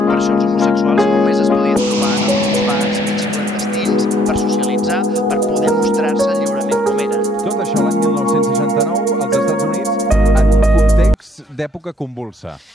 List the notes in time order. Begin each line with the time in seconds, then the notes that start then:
Already playing: G#3 A#3 C#4 F4 G#4 A#4
0.07 G#3 A#3 C#4 F4 A#4
0.59 G#3 A#3 C#4 F4 A#4
0.97 G#3 A#3 C#4 F4 G#4 C#5
1.49 G#3 A#3 C#4 F4 G#4
1.74 G#3 B3 B4 F#5 G#5 D#6, downlifter, shaker
1.78 F#4 B4
1.91 shaker
2.02 shaker
2.17 shaker
2.28 C#5, shaker
2.43 shaker
2.54 B4, shaker
2.69 shaker
2.81 shaker
2.95 shaker
3.07 shaker
3.22 shaker
3.33 shaker
3.47 shaker
3.59 shaker
3.73 shaker
3.83 G#3 B3 D#4, shaker
3.87 F#4 G#4
4.00 shaker
4.11 shaker
4.26 shaker
4.38 shaker
4.52 shaker
4.63 shaker
4.78 shaker
4.90 shaker
5.04 shaker
5.16 A#4 F#5, shaker
5.30 G#4 F5, shaker
5.42 F#4 D#5, shaker
5.56 D#4 B4, shaker
5.65 G#3 A#3 C#4 A#4 F5 C#6, shaker
5.70 F4 A#4
5.82 shaker
5.94 shaker
6.08 shaker
6.19 C#5, shaker
6.35 shaker
6.46 shaker
6.61 shaker
6.71 A#4, shaker
6.86 G#4, shaker
6.98 shaker
7.12 shaker
7.24 shaker
7.39 shaker
7.51 shaker
7.65 shaker
7.74 G#3 A#3 C#4 A#5, shaker
7.78 F4 A#4
7.91 shaker
8.02 shaker
8.17 shaker
8.28 shaker
8.43 shaker
8.55 shaker
8.69 shaker
8.80 shaker
8.95 shaker
9.07 shaker
9.21 shaker
9.32 G#3 A#3 C#4 F4 C5 C#5, shaker
9.41 C#5
9.48 shaker
9.59 shaker
9.74 shaker
9.85 shaker
9.99 shaker
10.09 G#1 G#3 B3 D#4 D#5 F#5 G#5 D#6, shaker
10.13 F#4 A#4
10.26 shaker
10.37 shaker
10.52 shaker
10.62 D#5, shaker
10.78 shaker
10.89 shaker
11.04 shaker